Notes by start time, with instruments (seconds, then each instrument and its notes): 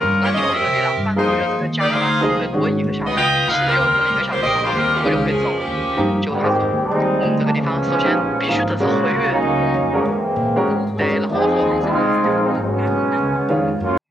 Already playing: saxophone section G3 C#4 F4 A#4
0.03 upright bass G2
0.23 saxophone section A#3 F4 G4 C#5
0.34 upright bass F2, saxophone section C#4 F4 G#4 D#5
0.53 saxophone section C4 G4 A#4 E5
0.66 upright bass C3
0.97 upright bass G2
1.16 grand piano F3 A#3 D#4 G#4, saxophone section G#3 D#4 F4 C5
1.28 upright bass F2
1.59 upright bass D#2
1.80 saxophone section A#3 D#4 G4 D5
1.91 upright bass D2, saxophone section D#4 G#4 C5 F5
2.21 upright bass C2, grand piano F3 A#3 D#4 G#4, saxophone section C4 F4 G#4 D#5
2.53 upright bass G#1, grand piano D#3 G#3 C#4 F#4
2.84 upright bass B1
3.06 saxophone section B3 F#4 G#4 D#5
3.16 upright bass C#2, saxophone section F4 B4 D#5 G5
3.47 upright bass C#2, saxophone section D#4 G#4 B4 F5
3.68 saxophone section G3 C4 F4 A#4
3.79 upright bass D#2
4.10 upright bass C2
4.31 saxophone section A#3 F4 G4 C5
4.41 upright bass A#1, saxophone section C4 G4 A#4 D#5
4.64 saxophone section A#3 F4 G4 C5
4.73 upright bass D#2, saxophone section F4
4.77 saxophone section G3 C4 A#4
4.96 saxophone section F3 A#3 C#4 G4
5.03 upright bass C#2, grand piano D#3 G#3 C#4 F4
5.27 saxophone section F3 A#3 C#4 G#4
5.35 upright bass F2
5.58 saxophone section F3 A#3 C#4 G4
5.67 upright bass D#2
5.86 muted upright bass stroke
5.97 upright bass G2, grand piano F3 A#3 D#4 G4
6.29 upright bass G#2, trombone section D#3 G#3 C4 G4
6.60 upright bass F2
6.70 upright bass D#2
6.81 upright bass C2, trombone section G3 G#3 C4 D#4
6.91 upright bass D#2
7.23 upright bass D2
7.44 trombone section D#3 G3 A#3 D4
7.54 upright bass C#2, trombone section F3 G#3 B3 C#4
7.86 upright bass B1
8.05 grand piano F3 A#3 D#4 G4
8.17 upright bass A#1
8.48 upright bass G#1, grand piano F3 A#3 D#4 F4
8.79 upright bass A#1, trombone section C#3 A#3 F4 F#4, grand piano G#3 C#4 F#4 A#4
9.11 upright bass C2
9.30 trombone section F#3 A#3 C#4 D#4
9.42 upright bass C#2
9.74 upright bass F2
9.93 trombone section F3 F#3 A#3 C#4, grand piano G#3 C#4 F#4 A#4
10.05 upright bass F#2, trombone section E3 G#3 A#3 C4
10.36 upright bass A#2
10.56 grand piano G#3 C#4 F#4 A#4
10.68 upright bass G#2
10.98 upright bass F#2, grand piano G#3 C#4 F#4 A#4
11.19 muted upright bass stroke
11.29 upright bass F2, trombone section F3 C4 D#4 G#4
11.61 upright bass D#2
11.80 trombone section G#3 C4 D#4 F4
11.93 upright bass C2
12.13 muted upright bass stroke
12.23 upright bass A#1, grand piano F3 A#3 D#4 G#4
12.44 trombone section F3 G#3 C4 D#4
12.55 upright bass G#1, trombone section F#3 G#3 B3 C#4
12.87 upright bass B1
13.18 upright bass C#2
13.38 muted upright bass stroke
13.49 upright bass F2, grand piano D#3 G#3 C#4 F4
13.80 upright bass F#2, trombone section F#3 A#3 C#4 F4